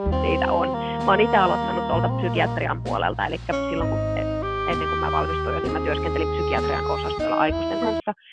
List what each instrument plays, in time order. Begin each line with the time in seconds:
0.05 upright bass D#2, hollow-body jazz guitar D#3 G3, brush sweep
0.11 tenor saxophone C4, hollow-body jazz guitar F4
0.74 tenor saxophone A#3
0.99 brush sweep, snare, hi-hat pedal
1.61 hollow-body jazz guitar G3 C#4 F4
1.92 upright bass A#1, brush sweep
2.10 tenor saxophone C4
2.23 tenor saxophone A#3
2.35 tenor saxophone G#3
2.46 tenor saxophone A#3
2.85 brush sweep, snare, hi-hat pedal
3.52 tenor saxophone C#4
3.78 upright bass G#1, hollow-body jazz guitar C4 D#4, tenor saxophone D#4, brush sweep
4.43 tenor saxophone G4
4.71 upright bass D#2, brush sweep, snare, hi-hat pedal
5.63 upright bass D#2, hollow-body jazz guitar C4 D#4, brush sweep, snare
5.69 tenor saxophone G#4
6.57 brush sweep, snare, hi-hat pedal
7.17 tenor saxophone D#4, muted upright bass stroke, snare
7.49 upright bass E2, tenor saxophone E4, brush sweep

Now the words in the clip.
niitä on. Mä oon itse aloittanut tuolta psykiatrian puolelta, eli silloin kun ennen kuin mä valmistuin, niin mä työskentelin psykiatrian osastoilla aikuisten mm. kanssa